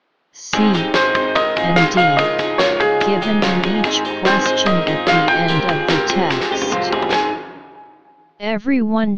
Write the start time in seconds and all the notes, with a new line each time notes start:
0.53 G#1 G#2 D#3 G#3 C4 D#4 G#4, kick, closed hi-hat
0.73 G#3 C4 D#4 G4, snare, closed hi-hat
0.94 G#1 G#2 D#3 G#3 C4 D#4 G#4 C5, snare, closed hi-hat
1.15 G#1 C4 D#4 G#4 C5, kick, closed hi-hat
1.19 G#3
1.35 D#3 G#3 C4 D#4 A#4 D#5, kick, closed hi-hat
1.56 G#1 G#3 C4 D#4 F4 G#4, kick, closed hi-hat
1.76 G#1 G#2 D#3 G#3 C4 D#4 G4 F5, snare, closed hi-hat
1.97 C2 G#3 C4 D#4 F4 G#4 F5, closed hi-hat
2.17 C#2 C#3 F3 G#3 D#4 F4 A#4 D#5, kick, closed hi-hat
2.38 F3 G#3 D#4 F4 G#4, kick, snare, closed hi-hat
2.58 C#2 C#3 F3 G#3 D#4 F4 A#4 C#5, snare, closed hi-hat
2.80 C#2 F3 G#3 D#4 F4 G#4, kick, closed hi-hat
3.01 C#3 F3 G#3 D#4, kick, closed hi-hat
3.21 C#2 F3 G#3 D#4 G4, closed hi-hat
3.42 C#2 C#3 F3 G#3 C#4 D#4 F4, snare, closed hi-hat
3.63 G1 F3 G#3 D#4 F4 G#4, kick, closed hi-hat
3.84 G#1 G#2 D#3 G#3 C4 D#4 G#4, kick, closed hi-hat
4.05 G#3 C4 D#4 G4, closed hi-hat
4.25 G#1 G#2 D#3 G#3 C4 D#4 G#4 C5, snare, closed hi-hat
4.45 G#1 G#3 C4 D#4 G#4 C5, kick, closed hi-hat
4.66 D#3 G#3 C4 D#4 A#4 D#5, kick, closed hi-hat
4.87 G#1 G#3 C4 D#4 F4 G#4, kick, closed hi-hat
5.07 G#1 G#2 D#3 G#3 C4 D#4 G4 F5, snare, closed hi-hat
5.27 F1 G#3 C4 F4 G4 G#4 G5, kick, closed hi-hat
5.48 F3 G#3 C4 G4 A#4, closed hi-hat
5.68 G#3 C4 F4 G4 G#4, kick, closed hi-hat
5.88 F1 F3 G#3 C4 G4 A#4, snare, closed hi-hat
6.09 F1 G#3 C4 F4 G4 G#4, kick, closed hi-hat
6.30 F3 G#3 C4 G4, kick, snare
6.41 snare
6.51 F1 G#3 C4 D#4 G4
6.62 high tom
6.70 F1 F3 G#3 C4 F4 G4, mid tom
6.90 G1 G#3 C4 F4 G4 G#4, floor tom
7.02 floor tom
7.11 G#1 G#2 D#3 G#3 C4 D#4 G#4 G#5, kick, snare